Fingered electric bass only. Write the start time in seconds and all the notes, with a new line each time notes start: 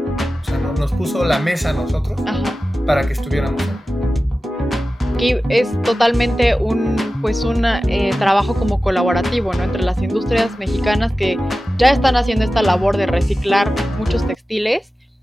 0.07 F#1
0.20 E1
0.48 F#1
0.76 muted fingered electric bass stroke
0.92 F#2
1.20 B1
1.61 E1
1.89 F#1
2.34 F#1
2.46 muted fingered electric bass stroke
2.62 F#2
2.90 F#1
3.31 F#1
3.59 F#2
3.88 G#1
4.03 B1
4.16 C#2
4.60 C#2
4.72 B1
5.01 C#2
5.29 muted fingered electric bass stroke
5.45 C#3
5.73 F#2
6.14 B1
6.42 C#2
6.86 C#2
7.14 C#3
7.43 C#2
7.84 C#2
8.12 C#3
8.40 C#2
8.56 E1
8.68 F#1
9.12 F#1
9.25 E1
9.53 F#1
9.82 muted fingered electric bass stroke
9.97 F#2
10.26 B1
10.67 E1
10.95 F#1
11.39 F#1
11.67 F#2
11.95 B1
12.36 B1
12.65 F#2
12.81 G#1
13.09 B1
13.21 C#2
13.66 C#2
13.78 B1
14.06 D#2